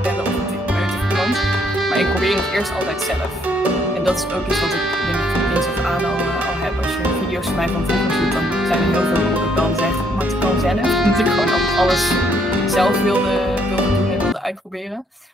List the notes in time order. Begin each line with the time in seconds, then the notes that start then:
Already playing: G2
0.04 G4, high bongo, high timbale
0.26 D5, high bongo, low bongo, high timbale, low timbale
0.37 G3
0.49 high bongo
0.68 G2 D4 F4, high bongo
0.89 high timbale
0.99 G2 G4
1.11 G4 G#4, high bongo, high timbale, low timbale
1.32 D4 G4
1.43 G2
1.53 high bongo, high timbale
1.64 G2
1.74 G4
1.95 high bongo, low bongo, high timbale, low timbale
2.06 D#2
2.17 A4 D5, high timbale
2.38 D2, high bongo, high timbale
2.60 F#4 A4, high bongo
2.70 D2
2.81 D5, high bongo, high timbale, low timbale
3.01 A4, high timbale
3.12 D2
3.25 high bongo
3.33 D2
3.44 F#4, high bongo, high timbale
3.65 D5, high bongo, low bongo, high timbale, low timbale
3.77 D2
3.87 high bongo
4.07 G1 D4, high bongo
4.30 high timbale
4.39 G1
4.50 G4 G#4, high bongo, high timbale, low timbale
4.72 D4 G4
4.82 G1
4.93 high bongo, high timbale
5.03 G1
5.14 F4 G4
5.35 high bongo, low bongo, high timbale, low timbale
5.45 B1
5.56 G4 C5, high timbale
5.76 C2, high bongo, high timbale
5.99 G4, high bongo
6.08 C2
6.19 C5, high bongo, high timbale, low timbale
6.41 G4, high timbale
6.51 C2
6.62 high bongo
6.72 C2
6.83 D#2 D#4, high bongo, high timbale
7.04 F2 C5, high bongo, low bongo, high timbale, low timbale
7.25 G2, high bongo
7.46 G1 B2 D3 G3 B3 D4 G4, high bongo
7.66 G3 B3 G4, high timbale
7.78 G1
7.88 B2 D3 G3 B3 G4 B4, high bongo, high timbale, low timbale
8.10 D4 G#4
8.20 G1
8.30 G4, muted nylon-string guitar stroke, high bongo, high timbale
8.41 G1
8.50 G3 B3 F4 G4
8.72 B2 D3 G3 B3 G4, high bongo, low bongo, high timbale, low timbale
8.83 D#2
8.93 G3 B3 D#4 G4 D#5, high timbale
9.14 G#1 D#3 G#3 C4 D#4 G#4, high bongo, high timbale
9.36 C4 D#4 G#4 C5, high bongo
9.47 G#1
9.57 D#3 G#3 C4 D#4 G#4 D#5, high bongo, high timbale, low timbale
9.78 C5, high timbale
9.89 G#1
9.98 muted nylon-string guitar stroke, high bongo
10.10 G#1
10.20 C4 D#4 G#4, high bongo, high timbale
10.41 D#3 G#3 C4 D#4 G#4 D#5, high bongo, low bongo, high timbale, low timbale
10.52 F#1
10.62 C4 D#4 G#4, high bongo
10.84 F1 C3 F3 G#3 C4 F4, high bongo
11.04 G#3 C4 F4, high timbale
11.13 F1 G4
11.24 C3 F3 G#3 C4 F4 G#4, high bongo, high timbale, low timbale
11.47 F4 G4
11.57 F1
11.67 muted nylon-string guitar stroke, high bongo, high timbale
11.78 F1
11.87 G#3 C4 F4 G#4
12.10 C3 F3 G#3 C4 F4, high bongo, low bongo, high timbale, low timbale
12.20 F2
12.30 G#3 C4 D4 F4 D5, high timbale
12.51 G1 B2 D3 G3 B3 G4, high bongo, high timbale
12.72 G3 B3 G4 B4, high bongo
12.83 G1
12.93 B2 D3 G3 B3 G4 D5, high bongo, high timbale, low timbale
13.15 B4, high timbale
13.25 G1
13.35 muted nylon-string guitar stroke, high bongo
13.46 G1
13.55 G3 B3 G4, high bongo, high timbale
13.76 B2 D3 G3 B3 G4 D5, high bongo, low bongo, high timbale, low timbale
13.89 G2
13.98 G3 B3 G4, high bongo
14.20 A#1 D3 A#3 D4 F4, high bongo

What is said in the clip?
bellen of een therapeut of iemand. Maar ik probeer het eerst altijd zelf. En dat is ook iets wat ik denk ik van kinds af aan al, uh, al heb. Als je video's van mij van vroeger ziet, dan zijn er heel veel waarop ik dan zeg, Marten kan zelf. Dat ik gewoon altijd alles zelf wilde, wilde doen en wilde uitproberen.